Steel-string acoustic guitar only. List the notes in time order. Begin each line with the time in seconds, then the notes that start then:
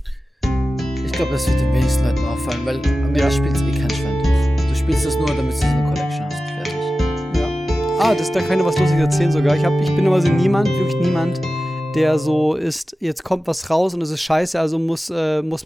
0.43 C3
0.79 E4
1.13 C5
1.47 D4
1.81 E4
2.16 C5
2.49 E4
2.84 C#3
3.18 C#3
3.55 E4
3.89 A4
4.24 C#4
4.58 E4
4.92 A4
5.27 E4
5.61 D3
5.96 D3
6.31 F4
6.65 A4
6.99 C4
7.34 F4
7.68 A4
8.03 F4
8.39 A4
8.77 D3
9.12 G4
9.49 A4
9.87 D4
10.25 C3
10.65 C5
11.04 E4
11.43 C5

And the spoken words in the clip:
Ich glaube, das wird den wenigsten Leuten auffallen, weil am Ende ja. spielst eh kein Schwein durch. Du spielst das nur, damit du es in der Collection hast. Fertig. Ja. Ah, das, da kann ich was Lustiges erzählen sogar. Ich, hab, ich bin aber so niemand, wirklich niemand, der so ist, jetzt kommt was raus und es ist scheiße, also muss, äh, muss